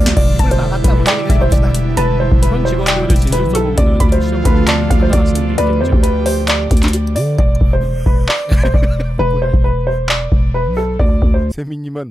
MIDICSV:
0, 0, Header, 1, 6, 480
1, 0, Start_track
1, 0, Tempo, 451128
1, 178, Time_signature, 4, 2, 24, 8
1, 12257, End_track
2, 0, Start_track
2, 0, Title_t, "Synth pluck"
2, 0, Program_c, 0, 84
2, 420, Note_on_c, 0, 81, 86
2, 1096, Note_off_c, 0, 81, 0
2, 1141, Note_on_c, 0, 79, 81
2, 1367, Note_off_c, 0, 79, 0
2, 1380, Note_on_c, 0, 76, 80
2, 2056, Note_off_c, 0, 76, 0
2, 2098, Note_on_c, 0, 81, 101
2, 2549, Note_off_c, 0, 81, 0
2, 3057, Note_on_c, 0, 79, 91
2, 3975, Note_off_c, 0, 79, 0
2, 4258, Note_on_c, 0, 83, 75
2, 4936, Note_off_c, 0, 83, 0
2, 4975, Note_on_c, 0, 81, 86
2, 5204, Note_off_c, 0, 81, 0
2, 5218, Note_on_c, 0, 77, 90
2, 5895, Note_off_c, 0, 77, 0
2, 5936, Note_on_c, 0, 74, 101
2, 6388, Note_off_c, 0, 74, 0
2, 12257, End_track
3, 0, Start_track
3, 0, Title_t, "Grand piano"
3, 0, Program_c, 1, 0
3, 0, Note_on_c, 1, 74, 81
3, 140, Note_off_c, 1, 74, 0
3, 177, Note_on_c, 1, 74, 99
3, 523, Note_off_c, 1, 74, 0
3, 546, Note_on_c, 1, 72, 83
3, 877, Note_off_c, 1, 72, 0
3, 895, Note_on_c, 1, 71, 80
3, 1100, Note_off_c, 1, 71, 0
3, 1137, Note_on_c, 1, 74, 100
3, 1483, Note_off_c, 1, 74, 0
3, 1505, Note_on_c, 1, 72, 87
3, 1601, Note_off_c, 1, 72, 0
3, 1618, Note_on_c, 1, 74, 82
3, 2069, Note_off_c, 1, 74, 0
3, 2099, Note_on_c, 1, 71, 115
3, 2303, Note_off_c, 1, 71, 0
3, 2340, Note_on_c, 1, 72, 84
3, 2543, Note_off_c, 1, 72, 0
3, 2579, Note_on_c, 1, 71, 89
3, 2783, Note_off_c, 1, 71, 0
3, 2820, Note_on_c, 1, 72, 80
3, 3023, Note_off_c, 1, 72, 0
3, 3059, Note_on_c, 1, 74, 86
3, 3510, Note_off_c, 1, 74, 0
3, 3538, Note_on_c, 1, 71, 84
3, 3742, Note_off_c, 1, 71, 0
3, 3777, Note_on_c, 1, 69, 85
3, 3981, Note_off_c, 1, 69, 0
3, 4018, Note_on_c, 1, 74, 97
3, 4363, Note_off_c, 1, 74, 0
3, 4386, Note_on_c, 1, 72, 66
3, 4717, Note_off_c, 1, 72, 0
3, 4739, Note_on_c, 1, 71, 83
3, 4942, Note_off_c, 1, 71, 0
3, 4980, Note_on_c, 1, 74, 80
3, 5324, Note_off_c, 1, 74, 0
3, 5347, Note_on_c, 1, 72, 73
3, 5442, Note_off_c, 1, 72, 0
3, 5460, Note_on_c, 1, 74, 92
3, 5910, Note_off_c, 1, 74, 0
3, 5941, Note_on_c, 1, 71, 110
3, 6144, Note_off_c, 1, 71, 0
3, 6177, Note_on_c, 1, 72, 79
3, 6382, Note_off_c, 1, 72, 0
3, 6415, Note_on_c, 1, 71, 87
3, 6620, Note_off_c, 1, 71, 0
3, 6659, Note_on_c, 1, 72, 87
3, 6862, Note_off_c, 1, 72, 0
3, 6897, Note_on_c, 1, 74, 90
3, 7575, Note_off_c, 1, 74, 0
3, 7614, Note_on_c, 1, 74, 80
3, 7820, Note_off_c, 1, 74, 0
3, 7857, Note_on_c, 1, 74, 95
3, 8203, Note_off_c, 1, 74, 0
3, 8227, Note_on_c, 1, 72, 81
3, 8558, Note_off_c, 1, 72, 0
3, 8577, Note_on_c, 1, 71, 78
3, 8781, Note_off_c, 1, 71, 0
3, 8818, Note_on_c, 1, 74, 97
3, 9163, Note_off_c, 1, 74, 0
3, 9188, Note_on_c, 1, 72, 84
3, 9282, Note_off_c, 1, 72, 0
3, 9299, Note_on_c, 1, 74, 84
3, 9750, Note_off_c, 1, 74, 0
3, 9781, Note_on_c, 1, 71, 111
3, 9984, Note_off_c, 1, 71, 0
3, 10021, Note_on_c, 1, 72, 83
3, 10224, Note_off_c, 1, 72, 0
3, 10259, Note_on_c, 1, 71, 88
3, 10462, Note_off_c, 1, 71, 0
3, 10500, Note_on_c, 1, 72, 78
3, 10703, Note_off_c, 1, 72, 0
3, 10740, Note_on_c, 1, 74, 81
3, 11190, Note_off_c, 1, 74, 0
3, 11218, Note_on_c, 1, 71, 83
3, 11422, Note_off_c, 1, 71, 0
3, 11457, Note_on_c, 1, 69, 82
3, 11662, Note_off_c, 1, 69, 0
3, 11697, Note_on_c, 1, 74, 91
3, 12043, Note_off_c, 1, 74, 0
3, 12066, Note_on_c, 1, 72, 66
3, 12257, Note_off_c, 1, 72, 0
3, 12257, End_track
4, 0, Start_track
4, 0, Title_t, "Analog synth pad"
4, 0, Program_c, 2, 89
4, 0, Note_on_c, 2, 50, 85
4, 0, Note_on_c, 2, 53, 80
4, 0, Note_on_c, 2, 57, 78
4, 0, Note_on_c, 2, 65, 97
4, 136, Note_off_c, 2, 57, 0
4, 140, Note_off_c, 2, 53, 0
4, 140, Note_off_c, 2, 65, 0
4, 177, Note_on_c, 2, 55, 77
4, 177, Note_on_c, 2, 64, 95
4, 178, Note_on_c, 2, 47, 81
4, 3975, Note_off_c, 2, 50, 0
4, 3979, Note_off_c, 2, 55, 0
4, 3979, Note_off_c, 2, 64, 0
4, 3980, Note_off_c, 2, 47, 0
4, 4017, Note_on_c, 2, 53, 78
4, 4017, Note_on_c, 2, 57, 76
4, 4018, Note_on_c, 2, 50, 86
4, 4018, Note_on_c, 2, 65, 95
4, 5919, Note_off_c, 2, 65, 0
4, 5939, Note_on_c, 2, 67, 99
4, 7819, Note_off_c, 2, 50, 0
4, 7819, Note_off_c, 2, 53, 0
4, 7819, Note_off_c, 2, 57, 0
4, 7839, Note_off_c, 2, 67, 0
4, 12257, End_track
5, 0, Start_track
5, 0, Title_t, "808-style bass"
5, 0, Program_c, 3, 38
5, 0, Note_on_c, 3, 38, 108
5, 159, Note_off_c, 3, 38, 0
5, 178, Note_on_c, 3, 28, 111
5, 408, Note_off_c, 3, 28, 0
5, 416, Note_on_c, 3, 28, 107
5, 878, Note_off_c, 3, 28, 0
5, 897, Note_on_c, 3, 28, 107
5, 1128, Note_off_c, 3, 28, 0
5, 1378, Note_on_c, 3, 28, 107
5, 1608, Note_off_c, 3, 28, 0
5, 1618, Note_on_c, 3, 28, 105
5, 2079, Note_off_c, 3, 28, 0
5, 2098, Note_on_c, 3, 28, 112
5, 2450, Note_off_c, 3, 28, 0
5, 2464, Note_on_c, 3, 28, 105
5, 3264, Note_off_c, 3, 28, 0
5, 3298, Note_on_c, 3, 28, 105
5, 3666, Note_on_c, 3, 35, 97
5, 3682, Note_off_c, 3, 28, 0
5, 4001, Note_off_c, 3, 35, 0
5, 4018, Note_on_c, 3, 38, 113
5, 4248, Note_off_c, 3, 38, 0
5, 4257, Note_on_c, 3, 38, 105
5, 4718, Note_off_c, 3, 38, 0
5, 4737, Note_on_c, 3, 38, 107
5, 5198, Note_off_c, 3, 38, 0
5, 5218, Note_on_c, 3, 38, 101
5, 5448, Note_off_c, 3, 38, 0
5, 5458, Note_on_c, 3, 38, 109
5, 5919, Note_off_c, 3, 38, 0
5, 5939, Note_on_c, 3, 38, 102
5, 6179, Note_on_c, 3, 41, 99
5, 6195, Note_off_c, 3, 38, 0
5, 6299, Note_off_c, 3, 41, 0
5, 6305, Note_on_c, 3, 38, 100
5, 7105, Note_off_c, 3, 38, 0
5, 7138, Note_on_c, 3, 38, 105
5, 7618, Note_on_c, 3, 50, 103
5, 7634, Note_off_c, 3, 38, 0
5, 7846, Note_off_c, 3, 50, 0
5, 7858, Note_on_c, 3, 28, 109
5, 8088, Note_off_c, 3, 28, 0
5, 8097, Note_on_c, 3, 28, 108
5, 8558, Note_off_c, 3, 28, 0
5, 8578, Note_on_c, 3, 28, 107
5, 8808, Note_off_c, 3, 28, 0
5, 9058, Note_on_c, 3, 28, 104
5, 9289, Note_off_c, 3, 28, 0
5, 9298, Note_on_c, 3, 28, 105
5, 9759, Note_off_c, 3, 28, 0
5, 9779, Note_on_c, 3, 28, 111
5, 10131, Note_off_c, 3, 28, 0
5, 10145, Note_on_c, 3, 28, 103
5, 10945, Note_off_c, 3, 28, 0
5, 10978, Note_on_c, 3, 28, 103
5, 11346, Note_on_c, 3, 35, 98
5, 11362, Note_off_c, 3, 28, 0
5, 11681, Note_off_c, 3, 35, 0
5, 11699, Note_on_c, 3, 38, 109
5, 11929, Note_off_c, 3, 38, 0
5, 11937, Note_on_c, 3, 38, 104
5, 12257, Note_off_c, 3, 38, 0
5, 12257, End_track
6, 0, Start_track
6, 0, Title_t, "Drums"
6, 65, Note_on_c, 9, 38, 99
6, 172, Note_off_c, 9, 38, 0
6, 178, Note_on_c, 9, 36, 117
6, 178, Note_on_c, 9, 49, 83
6, 284, Note_off_c, 9, 36, 0
6, 284, Note_off_c, 9, 49, 0
6, 417, Note_on_c, 9, 36, 88
6, 418, Note_on_c, 9, 42, 88
6, 523, Note_off_c, 9, 36, 0
6, 524, Note_off_c, 9, 42, 0
6, 545, Note_on_c, 9, 42, 52
6, 651, Note_off_c, 9, 42, 0
6, 897, Note_on_c, 9, 36, 95
6, 898, Note_on_c, 9, 42, 91
6, 1004, Note_off_c, 9, 36, 0
6, 1004, Note_off_c, 9, 42, 0
6, 1134, Note_on_c, 9, 42, 68
6, 1137, Note_on_c, 9, 39, 121
6, 1240, Note_off_c, 9, 42, 0
6, 1243, Note_off_c, 9, 39, 0
6, 1378, Note_on_c, 9, 36, 97
6, 1382, Note_on_c, 9, 42, 73
6, 1484, Note_off_c, 9, 36, 0
6, 1488, Note_off_c, 9, 42, 0
6, 1617, Note_on_c, 9, 42, 83
6, 1618, Note_on_c, 9, 36, 97
6, 1723, Note_off_c, 9, 42, 0
6, 1724, Note_off_c, 9, 36, 0
6, 1857, Note_on_c, 9, 42, 82
6, 1963, Note_off_c, 9, 42, 0
6, 2098, Note_on_c, 9, 42, 86
6, 2204, Note_off_c, 9, 42, 0
6, 2465, Note_on_c, 9, 36, 105
6, 2571, Note_off_c, 9, 36, 0
6, 2581, Note_on_c, 9, 42, 86
6, 2688, Note_off_c, 9, 42, 0
6, 3053, Note_on_c, 9, 42, 70
6, 3056, Note_on_c, 9, 39, 119
6, 3160, Note_off_c, 9, 42, 0
6, 3163, Note_off_c, 9, 39, 0
6, 3298, Note_on_c, 9, 36, 96
6, 3298, Note_on_c, 9, 42, 75
6, 3362, Note_off_c, 9, 42, 0
6, 3362, Note_on_c, 9, 42, 64
6, 3404, Note_off_c, 9, 36, 0
6, 3425, Note_off_c, 9, 42, 0
6, 3425, Note_on_c, 9, 42, 52
6, 3482, Note_off_c, 9, 42, 0
6, 3482, Note_on_c, 9, 42, 42
6, 3537, Note_off_c, 9, 42, 0
6, 3537, Note_on_c, 9, 42, 84
6, 3643, Note_off_c, 9, 42, 0
6, 3777, Note_on_c, 9, 42, 81
6, 3883, Note_off_c, 9, 42, 0
6, 4018, Note_on_c, 9, 36, 127
6, 4018, Note_on_c, 9, 42, 86
6, 4124, Note_off_c, 9, 36, 0
6, 4124, Note_off_c, 9, 42, 0
6, 4257, Note_on_c, 9, 36, 89
6, 4258, Note_on_c, 9, 42, 88
6, 4363, Note_off_c, 9, 36, 0
6, 4364, Note_off_c, 9, 42, 0
6, 4385, Note_on_c, 9, 42, 52
6, 4492, Note_off_c, 9, 42, 0
6, 4737, Note_on_c, 9, 36, 95
6, 4738, Note_on_c, 9, 42, 90
6, 4844, Note_off_c, 9, 36, 0
6, 4844, Note_off_c, 9, 42, 0
6, 4973, Note_on_c, 9, 42, 71
6, 4976, Note_on_c, 9, 39, 120
6, 5080, Note_off_c, 9, 42, 0
6, 5083, Note_off_c, 9, 39, 0
6, 5218, Note_on_c, 9, 36, 98
6, 5221, Note_on_c, 9, 42, 76
6, 5324, Note_off_c, 9, 36, 0
6, 5328, Note_off_c, 9, 42, 0
6, 5457, Note_on_c, 9, 42, 81
6, 5458, Note_on_c, 9, 36, 103
6, 5564, Note_off_c, 9, 36, 0
6, 5564, Note_off_c, 9, 42, 0
6, 5697, Note_on_c, 9, 42, 83
6, 5803, Note_off_c, 9, 42, 0
6, 5938, Note_on_c, 9, 42, 84
6, 6044, Note_off_c, 9, 42, 0
6, 6305, Note_on_c, 9, 36, 104
6, 6411, Note_off_c, 9, 36, 0
6, 6422, Note_on_c, 9, 42, 84
6, 6528, Note_off_c, 9, 42, 0
6, 6659, Note_on_c, 9, 46, 63
6, 6765, Note_off_c, 9, 46, 0
6, 6894, Note_on_c, 9, 42, 69
6, 6897, Note_on_c, 9, 39, 126
6, 7000, Note_off_c, 9, 42, 0
6, 7003, Note_off_c, 9, 39, 0
6, 7138, Note_on_c, 9, 36, 99
6, 7138, Note_on_c, 9, 42, 61
6, 7202, Note_off_c, 9, 42, 0
6, 7202, Note_on_c, 9, 42, 62
6, 7245, Note_off_c, 9, 36, 0
6, 7265, Note_off_c, 9, 42, 0
6, 7265, Note_on_c, 9, 39, 65
6, 7265, Note_on_c, 9, 42, 59
6, 7322, Note_off_c, 9, 42, 0
6, 7322, Note_on_c, 9, 42, 59
6, 7372, Note_off_c, 9, 39, 0
6, 7377, Note_off_c, 9, 42, 0
6, 7377, Note_on_c, 9, 42, 81
6, 7484, Note_off_c, 9, 42, 0
6, 7617, Note_on_c, 9, 46, 58
6, 7723, Note_off_c, 9, 46, 0
6, 7858, Note_on_c, 9, 36, 119
6, 7965, Note_off_c, 9, 36, 0
6, 8097, Note_on_c, 9, 36, 91
6, 8203, Note_off_c, 9, 36, 0
6, 8578, Note_on_c, 9, 36, 91
6, 8684, Note_off_c, 9, 36, 0
6, 8817, Note_on_c, 9, 39, 119
6, 8924, Note_off_c, 9, 39, 0
6, 9058, Note_on_c, 9, 36, 96
6, 9165, Note_off_c, 9, 36, 0
6, 9298, Note_on_c, 9, 36, 100
6, 9405, Note_off_c, 9, 36, 0
6, 10145, Note_on_c, 9, 36, 98
6, 10251, Note_off_c, 9, 36, 0
6, 10737, Note_on_c, 9, 39, 122
6, 10843, Note_off_c, 9, 39, 0
6, 10978, Note_on_c, 9, 36, 96
6, 11084, Note_off_c, 9, 36, 0
6, 11698, Note_on_c, 9, 36, 117
6, 11805, Note_off_c, 9, 36, 0
6, 11937, Note_on_c, 9, 36, 92
6, 12044, Note_off_c, 9, 36, 0
6, 12257, End_track
0, 0, End_of_file